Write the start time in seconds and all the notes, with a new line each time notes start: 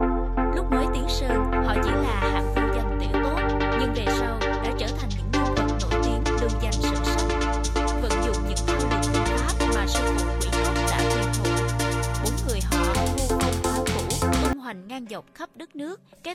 Already playing: F1
0.02 C4 F4 A4, shaker
0.14 shaker
0.26 shaker
0.37 C4 F4 A4, shaker
0.49 shaker
0.72 C4 F4 A4, shaker
0.84 shaker
0.95 shaker
1.18 shaker
1.29 C4 F4 A4, shaker
1.41 shaker
1.52 C4 F4 A4
1.64 shaker
1.76 C4 F4 A4, shaker
1.87 G1 D4 G4 A#4, shaker
1.99 shaker
2.11 shaker
2.22 D4 G4 A#4, shaker
2.34 shaker
2.56 D4 G4 A#4, shaker
2.68 shaker
2.80 shaker
3.03 shaker
3.14 D4 G4 A#4, shaker
3.26 shaker
3.37 D4 G4 A#4
3.49 shaker
3.60 D4 G4 A#4, shaker
3.72 D4 G4 A#4, shaker
3.84 shaker
3.95 shaker
4.06 D4 G4 A#4, shaker
4.18 shaker
4.41 D4 G4 A#4, shaker
4.53 shaker
4.64 shaker
4.88 shaker
4.99 shaker
5.11 shaker
5.33 D4 G4 C5, shaker
5.45 shaker
5.56 A1 D4 F4 A4, shaker
5.68 shaker
5.80 shaker
5.91 D4 F4 A4, shaker
6.03 shaker
6.26 D4 F4 A4, shaker
6.38 shaker
6.49 shaker
6.72 shaker
6.83 D4 F4 A4, shaker
6.95 shaker
7.06 D4 F4 A4
7.18 shaker
7.29 D4 F4 A4, shaker
7.41 D4 F4 A4, shaker
7.53 shaker
7.64 shaker
7.76 D4 F4 A4, shaker
7.88 shaker
8.10 D4 F4 A4, shaker
8.22 shaker
8.34 shaker
8.57 shaker
8.68 D4 F4 A4, shaker
8.80 shaker
8.91 D4 F4 A4
9.03 shaker
9.14 D4 F4 A4, shaker
9.26 A#1 D4 F4 A#4, shaker
9.37 shaker
9.49 shaker
9.60 D4 F4 A#4, shaker
9.72 shaker
9.95 D4 F4 A#4, shaker
10.07 shaker
10.18 shaker
10.41 shaker
10.52 D4 F4 A#4, shaker
10.64 shaker
10.76 D4 F4 A#4
10.87 shaker
10.98 D4 F4 A#4, shaker
11.10 D4 F4 A#4, shaker
11.22 shaker
11.34 shaker
11.45 D4 F4 A#4, shaker
11.57 shaker
11.68 shaker
11.79 D4 F4 A#4, shaker
11.91 shaker
12.03 shaker
12.14 shaker
12.26 shaker
12.38 shaker
12.49 shaker
12.61 shaker
12.72 D4 F4 C5, shaker
12.84 shaker
12.95 F1 C4 F4 A4, snare, closed hi-hat
13.06 closed hi-hat
13.18 F1, open hi-hat
13.29 C4 F4 A4, closed hi-hat
13.41 F1, snare, closed hi-hat
13.53 closed hi-hat
13.64 F1 C4 F4 A4, open hi-hat
13.76 closed hi-hat
13.87 F1, snare, closed hi-hat
13.99 closed hi-hat
14.10 F1, open hi-hat
14.22 F2 C4 F4 A4, closed hi-hat
14.33 C2, snare, closed hi-hat
14.45 C4 F4 A4, closed hi-hat